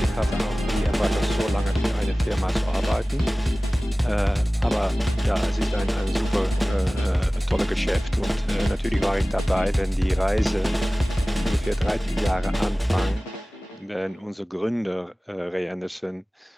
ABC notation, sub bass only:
X:1
M:4/4
L:1/16
Q:"Swing 16ths" 1/4=167
K:Flyd
V:1 name="Sub bass" clef=bass
_E,,,8 E,,,2 _A,,,4- A,,, z | A,,,12 G,,,4- | G,,,12 A,,,2 G,,,2 | A,,,12 G,,,4- |
G,,,8 G,,,2 C,,4- C,, z | F,,,12 _E,,,4- | _E,,,12 F,,,2 E,,,2 | F,,,12 _E,,,4- |
_E,,,12- E,,,2 C,, F,, | A,,,2 z12 z2 |]